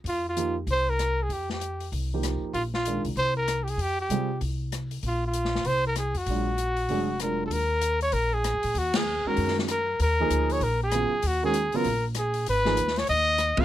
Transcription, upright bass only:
X:1
M:4/4
L:1/8
Q:"Swing" 1/4=193
K:Fdor
V:1 name="Upright bass" clef=bass
F,,4 C,,4 | F,,4 C,,3 z | B,,,3 C,, C,,4 | F,,2 C,2 C,,4 |
B,,,4 C,,3 F,, | B,,,4 F,,,4 | [K:Ebm] E,,4 B,,,2- (3B,,, G,, B,, | E,,3 z G,,4 |
E,,2 =D,,2 B,,,3 z | E,,3 z B,,,4 | A,,,2 E,,2 E,,3 =A,,, |]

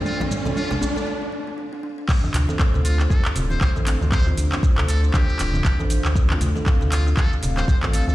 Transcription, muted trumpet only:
X:1
M:4/4
L:1/16
Q:"Swing 16ths" 1/4=118
K:Dm
V:1 name="Muted trumpet"
F z3 F z8 z3 | z6 F z A z2 c c z3 | c z4 z A z G6 z2 | z6 F z A z2 c c z A A |]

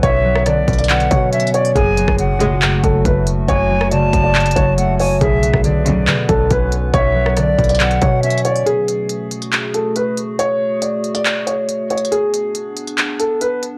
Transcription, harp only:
X:1
M:4/4
L:1/8
Q:1/4=139
K:F#m
V:1 name="Harp" clef=bass
[B,,F,C] F, D, B,, B,, F, C2 | F,, F, C, F,, F,, F, A,2 | F,, F, C, F,, F,, F, A,2 | B,, F, D, B,, B,, F, C2 |
B,, F, D, B,, B,, F, C2 | z8 | z8 | z8 |]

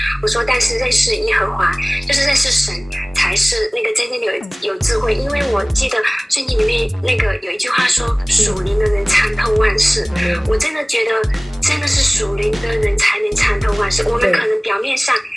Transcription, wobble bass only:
X:1
M:4/4
L:1/16
Q:"Swing 16ths" 1/4=101
K:C#phr
V:1 name="Wobble bass" clef=bass
F,,,16- | F,,,8 z8 | F,,,3 C,,4 z4 F,,,3 F,,2- | F,, z4 F,,,4 F,,,4 E,,,3 |
F,,,3 C,,4 z4 F,,,3 F,,2- | F,, F,,,3 F,,,2 F,,, z2 F,,,3 E,,,3 F,,, |]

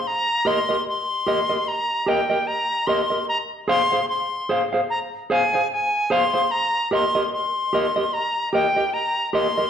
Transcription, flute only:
X:1
M:4/4
L:1/8
Q:"Swing 16ths" 1/4=74
K:Eb
V:1 name="Flute"
b c' c'2 b g b c' | b c' c' z b a a c' | b c' c'2 b g b c' |]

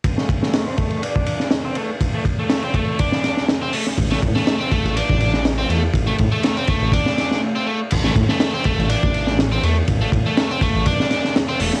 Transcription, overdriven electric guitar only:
X:1
M:4/4
L:1/16
Q:"Swing 16ths" 1/4=122
K:Am
V:1 name="Overdriven electric guitar"
z A, z A,2 C A,2 D4 z C A, z | z A, z A,2 C A,2 D4 z C A, z | z A, z A,2 C A,2 D4 z C A, z | z A, z A,2 C A,2 D4 z C A, z |
z A, z A,2 C A,2 D4 z C A, z | z A, z A,2 C A,2 D4 z C A, z |]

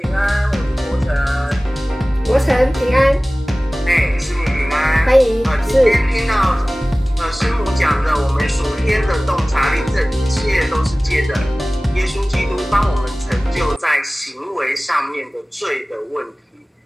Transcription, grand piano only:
X:1
M:4/4
L:1/16
Q:"Swing 16ths" 1/4=122
K:Gphr
V:1 name="Grand piano"
[CEGBc]2 z2 [CEGBc]2 [CEGBd]6- [CEGBd] [CEGBc]2 [CEGBc] | [CEGBc]4 [CEGBc] z [CEGBc] z4 z [CEGBc]2 [CDFGd]2 | [CDFGc]2 z2 [CDFGc]2 [CDFGd]6- [CDFGd] [CEFBc]2 [CEFBc] | [CEFBc]4 [CEFBc] z [CEFBc] z4 z [CEFBc]2 [CEFBd]2 |
[CEGBc]2 z2 [CEGBc]2 [CEGBd]6- [CEGBd] [CEGBc]2 [CEGBc] | [CEGBc]4 [CEGBc] z [CEGBc] z4 z [CEGBc]2 [CDFGd]2 | [CDFGc]2 z2 [CDFGc]2 [CDFGd]6- [CDFGd] [CEFBc]2 [CEFBc] |]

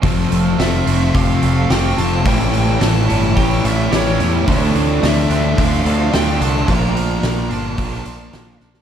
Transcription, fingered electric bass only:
X:1
M:4/4
L:1/8
Q:1/4=109
K:F
V:1 name="Fingered electric bass" clef=bass
F,,, F,,, F,,, F,,, F,,, F,,, F,,, F,,, | A,,,2 A,,, G,,, A,,, A,,, A,,, E,, | D,, D,, D,, D,, D,, D,, D,, C,, | B,,,2 B,,, G,,, B,,, B,,, B,,, B,,, |]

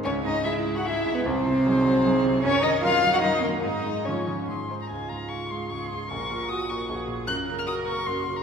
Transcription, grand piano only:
X:1
M:3/4
L:1/8
Q:1/4=150
K:G#phr
V:1 name="Grand piano" clef=bass
C,, G,, [G,EG] G, [G,EG] G,, | ^B,,, ^B,, [F,DG] F, [F,DG] B,, | [K:Db] G,, E, [G,EB] G, [G,EB] E, | A,, A, [F,Fd] F, A,, [Ec] |
D,, A,, F A, D,, A,, | B,,, B,, G B, B,,, B,, | G,, D, G B, G,, D, |]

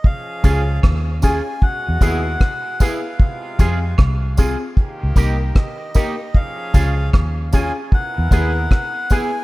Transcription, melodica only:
X:1
M:4/4
L:1/8
Q:"Swing 16ths" 1/4=76
K:Dblyd
V:1 name="Melodica"
f2 z a _g3 f- | f2 z4 e2 | f2 z a _g3 ^g |]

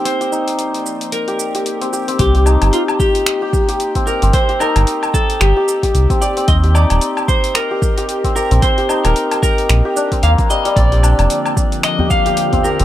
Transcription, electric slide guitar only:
X:1
M:4/4
L:1/16
Q:"Swing 16ths" 1/4=112
K:Cm
V:1 name="Electric slide guitar"
c6 z2 B6 z2 | G4 F2 G8 B2 | c2 B4 =A2 G6 d2 | e2 d4 c2 B6 B2 |
c3 B3 B6 f2 e2 | d8 e2 f4 B2 |]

